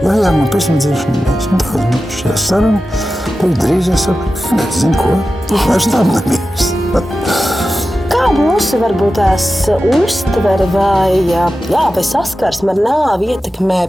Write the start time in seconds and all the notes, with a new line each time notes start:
Already playing: F2 G#3 C#4 F4 C#5 F5
0.12 snare, ride
0.25 G#2 D#4 G4 G5, kick, ride
0.46 ride
0.60 C#4, snare
0.91 F4 F5, snare
1.12 snare
1.25 G#1 G#3 C4 D#4 F4 D#5, kick, crash
1.60 kick, ride
1.77 D#4 F4 F5, ride
1.93 C4, snare, clap, ride
2.12 ride
2.25 G#1 A#3 D#4 D#5, ride
2.46 ride
2.59 D#4 D#5, kick, ride
2.92 C2 G#3 D#4 D#5, kick, ride
3.12 ride
3.26 snare, clap, ride
3.46 ride
3.58 C#2 F4 F5, ride
3.78 ride
3.92 D#2 G3 A#3 D#4 F4 G4 G5, kick, ride
4.11 ride
4.26 kick, ride
4.44 D#4 A#4 A#5, ride
4.59 C4, snare, clap, ride
4.78 ride
4.92 D#2 G3 A#3 D#4 G4 G5, kick, ride
5.12 ride
5.27 kick, ride
5.46 snare
5.59 G2 D#4 A#4 A#5, kick, ride
5.79 ride
5.93 C4, snare, clap, ride
6.25 F2 G#4 G#5, ride
6.46 ride
6.58 G3 G#3 D#4 F4 F5, kick, ride
6.78 ride
6.93 kick, ride
7.11 D#4 G4 G5, ride
7.26 C4, snare, clap, ride
7.58 F2 A#3 F4 F5, ride
7.79 ride
7.92 F4 F5, kick, ride
8.25 D#2 G#3 G4 G5, kick, ride
8.45 ride
8.59 snare, clap, ride
8.92 F2 C#3 F3 G#3 F4 F5, ride
9.12 ride
9.25 F2 C#4 D#4 C#5, kick, ride
9.60 kick, ride
9.79 C#4, ride
9.92 C4 F4 F5, snare, clap, ride
10.25 F2 A#3 G4 G5, kick, ride
10.46 ride
10.59 D#2 F3 G3 D#4, kick, snare
10.79 snare
10.94 C#2 D#4, snare
11.13 snare
11.27 C4, snare
11.46 snare
11.60 snare
11.79 snare
11.93 G#1 G#2 C4 D#4 G#4
13.26 C4 D#4 G#4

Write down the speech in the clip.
Jā, jā, man pavisam dziļš nemieris. Un tā, šajā saruna pēc drīz es saku, nē, nē, zinu ko, vairs tam nemieris. Mūsu varbūt tās uztvere vai, jā, vai saskarsme ar nāvi ietekmē